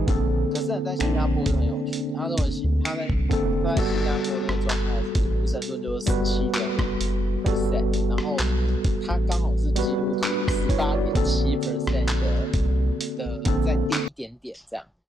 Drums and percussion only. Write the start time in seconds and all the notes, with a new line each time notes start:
0.08 kick, closed hi-hat
0.55 closed hi-hat
1.00 finger snap, closed hi-hat
1.46 kick, closed hi-hat
1.93 closed hi-hat
2.38 kick, closed hi-hat
2.85 finger snap, closed hi-hat
3.10 kick
3.31 kick, closed hi-hat
3.77 kick, closed hi-hat, crash
4.24 closed hi-hat
4.49 cross-stick
4.69 clap, closed hi-hat
5.15 kick, closed hi-hat
5.62 closed hi-hat
6.07 kick, closed hi-hat
6.55 clap, closed hi-hat
6.79 kick, cross-stick
7.01 closed hi-hat
7.46 kick, closed hi-hat
7.94 closed hi-hat
8.18 cross-stick
8.39 clap, closed hi-hat
8.84 kick, closed hi-hat
9.32 closed hi-hat
9.76 closed hi-hat
10.24 clap, closed hi-hat
10.48 kick, cross-stick
10.69 kick, closed hi-hat
11.15 kick, closed hi-hat
11.63 closed hi-hat
11.87 cross-stick
12.08 clap, closed hi-hat
12.54 kick, closed hi-hat
13.01 closed hi-hat
13.45 kick, closed hi-hat
13.93 clap, closed hi-hat